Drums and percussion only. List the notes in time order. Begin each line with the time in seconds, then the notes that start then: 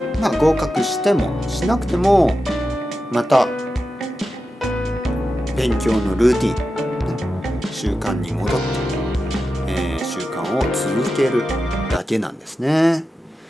0.14 kick, snare, closed hi-hat
0.32 closed hi-hat
0.59 closed hi-hat
0.76 snare, closed hi-hat
1.19 kick, closed hi-hat
1.42 closed hi-hat
1.62 closed hi-hat
1.88 snare, closed hi-hat
2.04 closed hi-hat
2.29 kick, closed hi-hat
2.45 snare, closed hi-hat
2.70 closed hi-hat
2.91 closed hi-hat
3.13 closed hi-hat
3.35 closed hi-hat
3.59 closed hi-hat
3.76 kick, closed hi-hat
4.03 closed hi-hat
4.19 snare, closed hi-hat
4.64 closed hi-hat
4.85 closed hi-hat
5.05 kick, closed hi-hat
5.47 closed hi-hat
5.72 kick, closed hi-hat
5.89 snare, closed hi-hat
6.34 closed hi-hat
6.56 kick, closed hi-hat
6.78 closed hi-hat
7.01 kick
7.18 closed hi-hat
7.45 closed hi-hat
7.62 snare, closed hi-hat
7.86 kick
8.06 closed hi-hat
8.28 closed hi-hat
8.47 kick, crash
8.73 snare, closed hi-hat
8.89 closed hi-hat
9.15 kick, closed hi-hat
9.31 snare, closed hi-hat
9.55 closed hi-hat
9.77 closed hi-hat
9.98 closed hi-hat
10.20 closed hi-hat
10.44 snare
10.61 kick, closed hi-hat
10.88 closed hi-hat
11.05 snare, closed hi-hat
11.26 closed hi-hat
11.49 closed hi-hat
11.71 closed hi-hat
11.90 kick, closed hi-hat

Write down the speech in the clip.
まあ合格してもしなくてもまた勉強のルーティン、ね、習慣に戻って、えー、習慣を続けるだけなんですね。